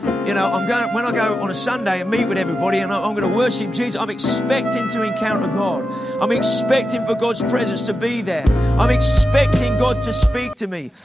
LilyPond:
<<
  \new Staff \with { instrumentName = "Soft synth lead" } { \time 6/8 \key bes \dorian \tempo 4. = 57 r8 f''4 ees''8 des''4 | f''2 r4 | r8 e''4 d''8 c''4 | e''2 r4 |
r8 ees''2~ ees''8 | }
  \new Staff \with { instrumentName = "Grand piano" } { \time 6/8 \key bes \dorian <des aes bes c' f'>4 r8 <des aes bes c' f'>4 r8 | <des aes bes c' f'>4 r8 <des aes bes c' aes'>4 r8 | <c g a b e'>4 r8 <c g a b des' d'>4 r8 | <c g a b e'>4 r8 <c g a b e'>4 r8 |
<des aes bes c' ees' f'>4 r8 <des aes bes c' f'>4 r8 | }
  \new Staff \with { instrumentName = "Fingered electric bass" } { \clef bass \time 6/8 \key bes \dorian r2. | r2. | r2. | r2. |
bes,,4 aes,,2 | }
  \new DrumStaff \with { instrumentName = "Drums" } \drummode { \time 6/8 r4. r4. | r4. r4. | r4. r4. | r4. r4. |
<hh bd>8 hh8 <hh bd>8 <hh sn>8 hh8 <hh bd>8 | }
>>